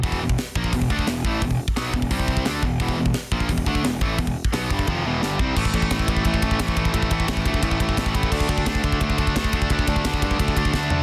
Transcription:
<<
  \new Staff \with { instrumentName = "Distorted electric guitar" } { \clef bass \time 4/4 \key e \phrygian \tempo 4 = 174 <e, b, e>8 <e, b,>8 r8 <ais, f ais>8 <e, b,>8 <d a d'>8 <e, b,>8 <a, e a>8 | <e, b,>8 r8 <b, fis b>8 <e, b,>8 <c g c'>4 <d a d'>8 <e, b,>8 | <e, b, e>8 <e, b,>8 r8 <ais, f ais>8 <e, b,>8 <d a d'>8 <e, b,>8 <a, e a>8 | <e, b,>8 r8 <b, fis b>8 <g, d g>8 <f, c f>8 <e, b, e>8 <g, d g>8 <c g c'>8 |
<a, e a>8 <a, e a>8 <a, e a>8 <a, e a>8 <a, e a>8 <a, e a>8 <a, e a>8 <a, e a>8 | <a, e a>8 <a, e a>8 <a, e a>8 <a, e a>8 <a, e a>8 <a, e a>8 <a, e a>8 <a, e a>8 | <d a d'>8 <d a d'>8 <d a d'>8 <d a d'>8 <d a d'>8 <d a d'>8 <d a d'>8 <d a d'>8 | <d a d'>8 <d a d'>8 <d a d'>8 <d a d'>8 <d a d'>8 <d a d'>8 <d a d'>8 <d a d'>8 | }
  \new Staff \with { instrumentName = "Picked electric bass" } { \clef bass \time 4/4 \key e \phrygian e,,8 e,,8 r8 ais,,8 e,,8 d,8 e,,8 a,,8 | e,,8 r8 b,,8 e,,8 c,4 d,8 e,,8 | e,,8 e,,8 r8 ais,,8 e,,8 d,8 e,,8 a,,8 | e,,8 r8 b,,8 g,,8 f,,8 e,,8 g,,8 c,8 |
a,,8 a,,8 a,,8 a,,8 a,,8 a,,8 a,,4 | a,,8 a,,8 a,,8 d,8 a,,8 a,,8 a,,4 | d,8 d,8 d,8 d,8 d,8 d,8 d,4 | d,8 d,8 d,8 g,8 d,8 d,8 d,4 | }
  \new DrumStaff \with { instrumentName = "Drums" } \drummode { \time 4/4 <hho bd>16 bd8 bd16 <hho sn>8 bd16 bd16 <hho bd>16 bd16 bd16 bd16 <hho sn>8 bd8 | <hho bd>16 bd8 bd16 <hho sn>8 bd16 bd16 <hho bd>16 bd16 bd16 bd16 <hho sn>8 bd8 | <hho bd>16 bd8 bd16 <hho sn>8 bd16 bd16 <hho bd>16 bd16 bd16 bd16 <hho sn>8 bd8 | <hho bd>16 bd8 bd16 <hho sn>8 bd16 bd16 <bd tommh>4 sn8 bd8 |
<cymc bd>16 bd16 <bd cymr>16 bd16 <bd cymr sn>16 bd16 <bd cymr>16 bd16 <bd cymr>16 bd16 <bd cymr>16 bd16 <bd cymr sn>16 bd16 <bd cymr>16 bd16 | <bd cymr>16 bd16 <bd cymr>16 bd16 <bd cymr sn>16 bd16 <bd cymr>16 bd16 <bd cymr>16 bd16 <bd cymr>16 bd16 <bd cymr sn>16 bd16 <bd cymr>16 bd16 | <cymc bd>16 bd16 <bd cymr>16 bd16 <bd cymr sn>16 bd16 <bd cymr>16 bd16 <bd cymr>16 bd16 <bd cymr>16 bd16 <bd cymr sn>16 bd16 <bd cymr>16 bd16 | <bd cymr>16 bd16 <bd cymr>16 bd16 <bd cymr sn>16 bd16 <bd cymr>16 bd16 <bd cymr>16 bd16 <bd cymr>16 bd16 <bd sn>8 tomfh8 | }
>>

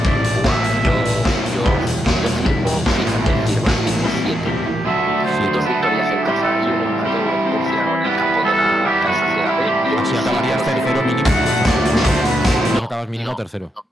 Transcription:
<<
  \new Staff \with { instrumentName = "Trumpet" } { \time 4/4 \key a \dorian \tempo 4 = 150 d''4 e''2~ e''8 r8 | r1 | r2. g'4 | e''4 c''4 b'8 a'4 g'8 |
a'8 a'4 r4. e'4 | b'4 a'4 g'8 fis'4 e'8 | g'8 g'4 r4. a'4 | fis''4 d''4 c''8 b'8 c''4 | }
  \new Staff \with { instrumentName = "Clean electric guitar" } { \time 4/4 \key a \dorian <g c' e'>8 r4. <g c' e'>8 r8 <g c' e'>8 r8 | <g b e'>8 r4. <g b e'>8 r8 <g b e'>8 r8 | <g c' e'>8 r4. <g c' e'>8 r8 <g c' e'>8 r8 | fis8 a8 fis8 fis8 e'8 a8 e'8 g8 |
g8 c'8 g8 g8 e'8 c'8 e'8 c'8 | g8 b8 g8 g8 e'8 b8 e'8 g8 | g8 c'8 g8 g8 e'8 c'8 e'8 c'8 | fis8 a8 fis8 fis8 e'8 a8 e'8 g8 | }
  \new Staff \with { instrumentName = "Overdriven electric guitar" } { \clef bass \time 4/4 \key a \dorian r1 | <e g b>8 <e g>8 <e g>8 <e g>8 <e g>8 <e g>8 <e g>8 <a, e a>8 | <a, e a>8 <a, e>8 <a, e>8 <a, e>8 <a, e>8 <a, e>8 <a, e>8 <a, e>8 | <d a d' fis'>2 <d a d' fis'>4. <a, e a c' e'>8~ |
<a, e a c' e'>4. <a, e a c' e'>2 r8 | <e g b e'>2 <e g b e'>4. <a, e a c' e'>8~ | <a, e a c' e'>4. <a, e a c' e'>2 r8 | <d a d' fis'>2 <d a d' fis'>4. <a, e a c' e'>8 | }
  \new Staff \with { instrumentName = "Picked electric bass" } { \clef bass \time 4/4 \key a \dorian a,,4 a,,4 a,,4 fis,,4 | e,,4 e,,4 e,,4 g,,8 a,,8~ | a,,4 a,,4 r2 | r1 |
r1 | r1 | r1 | d,8 r8 d,4 d,4 b,,8 a,,8 | }
  \new DrumStaff \with { instrumentName = "Drums" } \drummode { \time 4/4 bd8 hh8 <bd sn>8 hh8 bd8 hh8 <bd sn>8 hh8 | bd8 hh8 <bd sn>8 hh8 bd8 hh8 <bd sn>8 hh8 | bd8 hh8 <bd sn>8 hh16 sn16 r4 r4 | r4 r4 r4 r4 |
r4 r4 r4 r4 | r4 r4 r4 r4 | r4 r4 r4 r4 | <hh bd>8 hh8 <hh bd sn>8 hh16 sn16 <hh bd>8 hh8 <hh bd sn>8 hh8 | }
>>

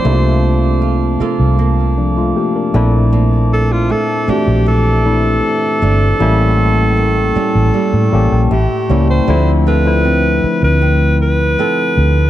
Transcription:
<<
  \new Staff \with { instrumentName = "Glass harmonica" } { \time 4/4 \key a \phrygian \tempo 4 = 78 << { <a'' d'''>1~ | <a'' d'''>1 | <a'' cis'''>1 | \key d \dorian r1 | } \\ { <a' f''>2.~ <a' f''>8 <c'' e''>8~ | <c'' e''>1 | <bes g''>1 | r1 | } >> }
  \new Staff \with { instrumentName = "Alto saxophone" } { \time 4/4 \key a \phrygian c''4 r2. | r8 a'16 f'16 a'8 g'8 a'2~ | a'2. g'8. c''16~ | \key d \dorian c''8 b'4~ b'16 b'8. b'4. | }
  \new Staff \with { instrumentName = "Tine electric piano" } { \time 4/4 \key a \phrygian << { r2 r8 <f d'>16 <a f'>16 <bes g'>16 <d' bes'>8 r16 | r1 | r2 r8 a''16 g''16 e''8 cis''8 | \key d \dorian r1 | } \\ { <a bes d' e' f'>4.~ <a bes d' e' f'>16 r4. r16 <a c' d' e'>8~ | <a c' d' e'>4~ <a c' d' e'>16 r16 <a c' d' fis' g'>4 <a c' d' e'>4~ <a c' d' e'>16 r16 | <g bes cis' e'>4.~ <g bes cis' e'>16 r8. <g bes cis' g'>8 r8 <g bes cis' e'>8 | <f a c' e'>8. <f a c' e'>4.~ <f a c' e'>16 r4. | } >> }
  \new Staff \with { instrumentName = "Nylon-string guitar" } { \time 4/4 \key a \phrygian c4 f'8 <bes f' a'>8 bes4. bes,8 | bes,4 a8 <e a d'>8 e4. <e a d'>8 | a,4 bes8 <g bes cis'>8 g4 a,8 <g bes cis'>8 | \key d \dorian d8 <c' f' a'>8 c'4 c'4 <c' f' a'>4 | }
  \new Staff \with { instrumentName = "Fingered electric bass" } { \clef bass \time 4/4 \key a \phrygian c,4. r16 c,4~ c,16 r8 bes,,8~ | bes,,4. r16 bes,,4~ bes,,16 r8 g,,8 | a,,4. r16 a,,16 r16 a,16 a,,16 bes,,16 a,,16 r16 cis,8 | \key d \dorian d,4. r16 d,4~ d,16 r8 d,8 | }
>>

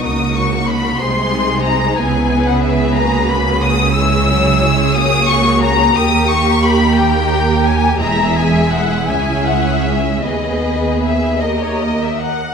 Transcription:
<<
  \new Staff \with { instrumentName = "Violin section" } { \time 6/8 \key cis \dorian \tempo 4. = 59 dis'''8 cis'''8 b''8 bis''4 ais''8 | gis''8. fis''16 e''8 ais''8 b''8 dis'''8 | \key dis \phrygian e'''4. dis'''8 cis'''8 ais''8 | dis'''8 cis'''8 b''8 g''4 gis''8 |
ais''8 gis''8 fis''8 gis''8 fis''8 e''8 | dis''4 e''8 dis''16 cis''16 dis''16 e''16 fis''8 | }
  \new Staff \with { instrumentName = "Violin section" } { \time 6/8 \key cis \dorian << { ais'4. bis'4. | b'2. | \key dis \phrygian cis''2. | ais'2. |
e''4. e''4. | b'4. dis''4~ dis''16 r16 | } \\ { fis'4. gis'4. | gis'2. | gis'2. | g'4. g'4. |
gis'4. gis'4. | gis'4. ais'4~ ais'16 r16 | } >> }
  \new Staff \with { instrumentName = "Viola section" } { \time 6/8 \key cis \dorian << { dis'4. dis'4. | e'4. fis'4. | \key dis \phrygian e'4. fis'4. | g'2. |
e'2. | gis'4. g'4~ g'16 r16 | } \\ { ais4. gis4. | b4. ais4. | gis8 fis8 gis8 ais4. | ais2. |
gis4. cis'4. | b4. ais4~ ais16 r16 | } >> }
  \new Staff \with { instrumentName = "Cello section" } { \clef bass \time 6/8 \key cis \dorian cis4. bis,4. | cis2.~ | \key dis \phrygian cis2. | dis,2. |
e,4. cis,4. | dis,2~ dis,8. r16 | }
  \new Staff \with { instrumentName = "Double bass section" } { \clef bass \time 6/8 \key cis \dorian cis,4. bis,,4. | cis,2.~ | \key dis \phrygian cis,2. | dis,2. |
e,,4. cis,4. | dis,2~ dis,8. r16 | }
>>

